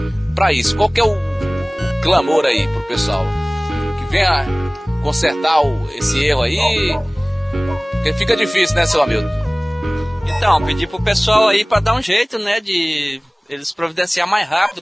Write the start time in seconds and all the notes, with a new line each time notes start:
0.12 G#1
0.28 D#2
0.64 F1 D#4 G#4 B4
1.04 F#1 C#5
1.41 F#1 C#4 F#4 A#4
1.81 A#1
2.17 C#4 F#4 A#4
2.57 G#1 A#4
2.93 A#1 D#4 G#4 B4
3.18 G#1
3.34 D#2
3.69 F1 D#4 G#4 B4
4.10 F#1 F#4
4.46 F#1 C#4 F#4 G#4 A#4
4.87 A#1 A#4
5.23 C#4 F#4 A#4
5.63 G#1
6.00 A#1 D#4 G#4 B4
6.25 G#1
6.40 D#2
6.76 F1 D#4 G#4 B4
7.00 muted clean electric guitar stroke
7.16 F#1 C#5
7.53 F#1 C#4 F#4 A#4
7.93 A#1
8.29 C#4 F#4 A#4 D#5
8.69 G#1
9.06 A#1 D#4 G#4 B4
9.31 G#1
9.45 D#2 B4
9.83 F1 D#4 G#4 B4
10.06 muted clean electric guitar stroke
10.21 F#1 A#4
10.59 F#1 C#4 F#4 A#4
10.99 A#1
11.35 C#4 F#4 A#4
11.75 G#1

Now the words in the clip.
para isso. Qual que é o, o clamor aí pro pessoal? Que venha consertar o- esse erro aí, porque fica difícil, né, seu Hamilton? Então, pedir pro pessoal aí para dar um jeito, né, de eles providenciar mais rápido